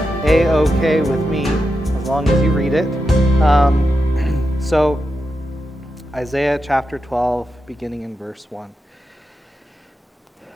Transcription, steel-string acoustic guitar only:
0, 0, Header, 1, 2, 480
1, 0, Start_track
1, 0, Key_signature, 0, "major"
1, 0, Tempo, 790514
1, 1373, Time_signature, 4, 2, 24, 8
1, 1374, Tempo, 827586
1, 4711, End_track
2, 0, Start_track
2, 0, Title_t, "Steel-string acoustic guitar"
2, 0, Program_c, 0, 25
2, 0, Note_on_c, 0, 55, 39
2, 0, Note_on_c, 0, 60, 37
2, 0, Note_on_c, 0, 67, 43
2, 0, Note_on_c, 0, 69, 50
2, 155, Note_off_c, 0, 69, 0
2, 162, Note_on_c, 0, 69, 60
2, 165, Note_off_c, 0, 67, 0
2, 168, Note_on_c, 0, 67, 48
2, 171, Note_off_c, 0, 60, 0
2, 173, Note_on_c, 0, 60, 45
2, 175, Note_off_c, 0, 55, 0
2, 177, Note_on_c, 0, 55, 43
2, 394, Note_off_c, 0, 55, 0
2, 397, Note_off_c, 0, 60, 0
2, 399, Note_off_c, 0, 67, 0
2, 399, Note_off_c, 0, 69, 0
2, 399, Note_on_c, 0, 45, 72
2, 400, Note_on_c, 0, 53, 93
2, 402, Note_on_c, 0, 55, 90
2, 405, Note_on_c, 0, 60, 83
2, 406, Note_on_c, 0, 67, 80
2, 410, Note_on_c, 0, 69, 94
2, 628, Note_off_c, 0, 69, 0
2, 634, Note_off_c, 0, 67, 0
2, 635, Note_on_c, 0, 69, 48
2, 637, Note_off_c, 0, 45, 0
2, 638, Note_off_c, 0, 53, 0
2, 639, Note_off_c, 0, 55, 0
2, 641, Note_off_c, 0, 60, 0
2, 642, Note_on_c, 0, 67, 48
2, 648, Note_on_c, 0, 60, 47
2, 651, Note_on_c, 0, 55, 42
2, 867, Note_off_c, 0, 55, 0
2, 874, Note_off_c, 0, 60, 0
2, 875, Note_on_c, 0, 55, 73
2, 878, Note_off_c, 0, 69, 0
2, 879, Note_off_c, 0, 67, 0
2, 881, Note_on_c, 0, 60, 67
2, 886, Note_on_c, 0, 67, 75
2, 892, Note_on_c, 0, 69, 74
2, 1351, Note_on_c, 0, 48, 73
2, 1371, Note_on_c, 0, 52, 87
2, 1379, Note_off_c, 0, 69, 0
2, 1383, Note_off_c, 0, 55, 0
2, 1385, Note_on_c, 0, 55, 89
2, 1397, Note_off_c, 0, 60, 0
2, 1399, Note_on_c, 0, 60, 82
2, 1407, Note_off_c, 0, 67, 0
2, 1410, Note_on_c, 0, 64, 85
2, 1422, Note_on_c, 0, 72, 83
2, 1831, Note_off_c, 0, 48, 0
2, 1831, Note_off_c, 0, 52, 0
2, 1831, Note_off_c, 0, 55, 0
2, 1831, Note_off_c, 0, 60, 0
2, 1831, Note_off_c, 0, 64, 0
2, 1831, Note_off_c, 0, 72, 0
2, 1833, Note_on_c, 0, 48, 74
2, 1850, Note_on_c, 0, 52, 81
2, 1866, Note_on_c, 0, 55, 75
2, 1879, Note_on_c, 0, 60, 87
2, 1891, Note_on_c, 0, 64, 91
2, 1903, Note_on_c, 0, 72, 88
2, 3863, Note_off_c, 0, 48, 0
2, 3880, Note_off_c, 0, 52, 0
2, 3896, Note_off_c, 0, 55, 0
2, 3909, Note_off_c, 0, 60, 0
2, 3921, Note_off_c, 0, 64, 0
2, 3933, Note_off_c, 0, 72, 0
2, 4711, End_track
0, 0, End_of_file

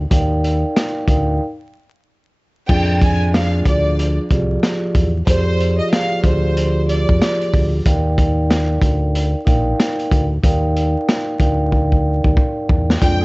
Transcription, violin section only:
0, 0, Header, 1, 2, 480
1, 0, Start_track
1, 0, Tempo, 645161
1, 83, Time_signature, 4, 2, 24, 8
1, 9854, End_track
2, 0, Start_track
2, 0, Title_t, "Violin section"
2, 0, Program_c, 0, 48
2, 2006, Note_on_c, 0, 79, 103
2, 2221, Note_off_c, 0, 79, 0
2, 2248, Note_on_c, 0, 80, 92
2, 2462, Note_off_c, 0, 80, 0
2, 2487, Note_on_c, 0, 77, 87
2, 2701, Note_off_c, 0, 77, 0
2, 2726, Note_on_c, 0, 74, 84
2, 3089, Note_off_c, 0, 74, 0
2, 3923, Note_on_c, 0, 72, 105
2, 4287, Note_off_c, 0, 72, 0
2, 4308, Note_on_c, 0, 75, 78
2, 4393, Note_off_c, 0, 75, 0
2, 4412, Note_on_c, 0, 77, 93
2, 4624, Note_off_c, 0, 77, 0
2, 4645, Note_on_c, 0, 72, 87
2, 5096, Note_off_c, 0, 72, 0
2, 5131, Note_on_c, 0, 74, 88
2, 5344, Note_off_c, 0, 74, 0
2, 5366, Note_on_c, 0, 74, 86
2, 5581, Note_off_c, 0, 74, 0
2, 9684, Note_on_c, 0, 79, 108
2, 9854, Note_off_c, 0, 79, 0
2, 9854, End_track
0, 0, End_of_file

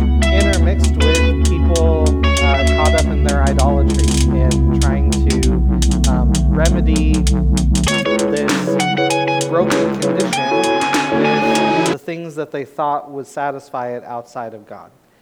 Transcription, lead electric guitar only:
0, 0, Header, 1, 2, 480
1, 0, Start_track
1, 0, Tempo, 612245
1, 417, Time_signature, 4, 2, 24, 8
1, 9357, End_track
2, 0, Start_track
2, 0, Title_t, "Lead electric guitar"
2, 0, Program_c, 0, 29
2, 173, Note_on_c, 0, 76, 84
2, 392, Note_off_c, 0, 76, 0
2, 790, Note_on_c, 0, 71, 83
2, 1002, Note_off_c, 0, 71, 0
2, 1756, Note_on_c, 0, 73, 82
2, 1968, Note_off_c, 0, 73, 0
2, 1994, Note_on_c, 0, 76, 85
2, 2335, Note_off_c, 0, 76, 0
2, 6177, Note_on_c, 0, 73, 83
2, 6266, Note_off_c, 0, 73, 0
2, 6316, Note_on_c, 0, 73, 71
2, 6380, Note_off_c, 0, 73, 0
2, 6898, Note_on_c, 0, 78, 82
2, 6987, Note_off_c, 0, 78, 0
2, 7036, Note_on_c, 0, 78, 71
2, 7100, Note_off_c, 0, 78, 0
2, 7136, Note_on_c, 0, 80, 76
2, 7226, Note_off_c, 0, 80, 0
2, 7275, Note_on_c, 0, 80, 75
2, 7340, Note_off_c, 0, 80, 0
2, 8099, Note_on_c, 0, 80, 81
2, 8778, Note_off_c, 0, 80, 0
2, 8819, Note_on_c, 0, 80, 84
2, 9298, Note_off_c, 0, 80, 0
2, 9357, End_track
0, 0, End_of_file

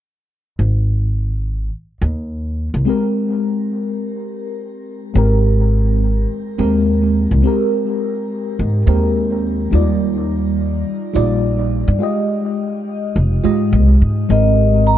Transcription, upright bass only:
0, 0, Header, 1, 2, 480
1, 0, Start_track
1, 0, Tempo, 571429
1, 498, Time_signature, 4, 2, 24, 8
1, 12576, End_track
2, 0, Start_track
2, 0, Title_t, "Upright bass"
2, 0, Program_c, 0, 32
2, 495, Note_on_c, 0, 32, 83
2, 1411, Note_off_c, 0, 32, 0
2, 1693, Note_on_c, 0, 39, 83
2, 2252, Note_off_c, 0, 39, 0
2, 2300, Note_on_c, 0, 36, 82
2, 2387, Note_off_c, 0, 36, 0
2, 4329, Note_on_c, 0, 32, 90
2, 5248, Note_off_c, 0, 32, 0
2, 5534, Note_on_c, 0, 39, 77
2, 6093, Note_off_c, 0, 39, 0
2, 6141, Note_on_c, 0, 36, 81
2, 6227, Note_off_c, 0, 36, 0
2, 7218, Note_on_c, 0, 44, 87
2, 7401, Note_off_c, 0, 44, 0
2, 7451, Note_on_c, 0, 39, 89
2, 8129, Note_off_c, 0, 39, 0
2, 8170, Note_on_c, 0, 39, 87
2, 9089, Note_off_c, 0, 39, 0
2, 9370, Note_on_c, 0, 34, 87
2, 9931, Note_off_c, 0, 34, 0
2, 9976, Note_on_c, 0, 43, 86
2, 10064, Note_off_c, 0, 43, 0
2, 11052, Note_on_c, 0, 29, 82
2, 11239, Note_off_c, 0, 29, 0
2, 11294, Note_on_c, 0, 44, 67
2, 11529, Note_on_c, 0, 36, 89
2, 11542, Note_off_c, 0, 44, 0
2, 11717, Note_off_c, 0, 36, 0
2, 11774, Note_on_c, 0, 44, 77
2, 11960, Note_off_c, 0, 44, 0
2, 12011, Note_on_c, 0, 32, 97
2, 12576, Note_off_c, 0, 32, 0
2, 12576, End_track
0, 0, End_of_file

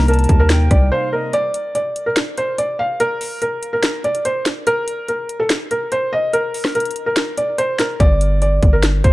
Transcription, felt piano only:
0, 0, Header, 1, 2, 480
1, 0, Start_track
1, 0, Tempo, 416667
1, 1537, Time_signature, 4, 2, 24, 8
1, 10507, End_track
2, 0, Start_track
2, 0, Title_t, "Felt piano"
2, 0, Program_c, 0, 0
2, 96, Note_on_c, 0, 70, 80
2, 434, Note_off_c, 0, 70, 0
2, 455, Note_on_c, 0, 70, 84
2, 794, Note_off_c, 0, 70, 0
2, 817, Note_on_c, 0, 74, 70
2, 1031, Note_off_c, 0, 74, 0
2, 1056, Note_on_c, 0, 72, 89
2, 1270, Note_off_c, 0, 72, 0
2, 1297, Note_on_c, 0, 70, 74
2, 1511, Note_off_c, 0, 70, 0
2, 1538, Note_on_c, 0, 74, 98
2, 1988, Note_off_c, 0, 74, 0
2, 2016, Note_on_c, 0, 74, 76
2, 2355, Note_off_c, 0, 74, 0
2, 2376, Note_on_c, 0, 70, 74
2, 2483, Note_off_c, 0, 70, 0
2, 2738, Note_on_c, 0, 72, 81
2, 2952, Note_off_c, 0, 72, 0
2, 2977, Note_on_c, 0, 74, 80
2, 3191, Note_off_c, 0, 74, 0
2, 3216, Note_on_c, 0, 77, 75
2, 3430, Note_off_c, 0, 77, 0
2, 3457, Note_on_c, 0, 70, 98
2, 3908, Note_off_c, 0, 70, 0
2, 3937, Note_on_c, 0, 70, 83
2, 4275, Note_off_c, 0, 70, 0
2, 4297, Note_on_c, 0, 70, 75
2, 4635, Note_off_c, 0, 70, 0
2, 4657, Note_on_c, 0, 74, 82
2, 4871, Note_off_c, 0, 74, 0
2, 4898, Note_on_c, 0, 72, 83
2, 5111, Note_off_c, 0, 72, 0
2, 5378, Note_on_c, 0, 70, 115
2, 5828, Note_off_c, 0, 70, 0
2, 5858, Note_on_c, 0, 70, 75
2, 6195, Note_off_c, 0, 70, 0
2, 6216, Note_on_c, 0, 69, 81
2, 6323, Note_off_c, 0, 69, 0
2, 6578, Note_on_c, 0, 70, 76
2, 6791, Note_off_c, 0, 70, 0
2, 6819, Note_on_c, 0, 72, 86
2, 7032, Note_off_c, 0, 72, 0
2, 7058, Note_on_c, 0, 75, 89
2, 7271, Note_off_c, 0, 75, 0
2, 7296, Note_on_c, 0, 70, 92
2, 7747, Note_off_c, 0, 70, 0
2, 7777, Note_on_c, 0, 70, 80
2, 8115, Note_off_c, 0, 70, 0
2, 8137, Note_on_c, 0, 70, 81
2, 8475, Note_off_c, 0, 70, 0
2, 8497, Note_on_c, 0, 74, 70
2, 8711, Note_off_c, 0, 74, 0
2, 8736, Note_on_c, 0, 72, 89
2, 8950, Note_off_c, 0, 72, 0
2, 8978, Note_on_c, 0, 70, 74
2, 9191, Note_off_c, 0, 70, 0
2, 9217, Note_on_c, 0, 74, 101
2, 9668, Note_off_c, 0, 74, 0
2, 9698, Note_on_c, 0, 74, 81
2, 10036, Note_off_c, 0, 74, 0
2, 10056, Note_on_c, 0, 70, 71
2, 10163, Note_off_c, 0, 70, 0
2, 10416, Note_on_c, 0, 72, 82
2, 10507, Note_off_c, 0, 72, 0
2, 10507, End_track
0, 0, End_of_file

